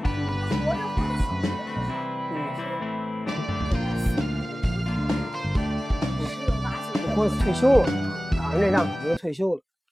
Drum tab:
CC |----------------|----------------|x---------------|----------------|
HH |o-o-o-o-o-o-o-o-|----------------|--o-o-o-o-o-o-o-|o-o-o-o-o-o-o-o-|
SD |----o-------o---|------------o---|----o-------o---|----o-------o---|
T1 |----------------|-------------o--|----------------|----------------|
T2 |----------------|--------------o-|----------------|----------------|
FT |----------------|---------------o|----------------|----------------|
BD |o-------o-o-----|----------------|o--o----o-------|o--o----o-------|

CC |----------------|
HH |o-o-o-o-o-o-o-o-|
SD |----o-------o---|
T1 |----------------|
T2 |----------------|
FT |----------------|
BD |o--o----o-------|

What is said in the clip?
嗯。他活着活得好还是不好？嗯。还是也快死了？我估计可能。十有八九，我估计退休了，可能打完这仗可能就退休了。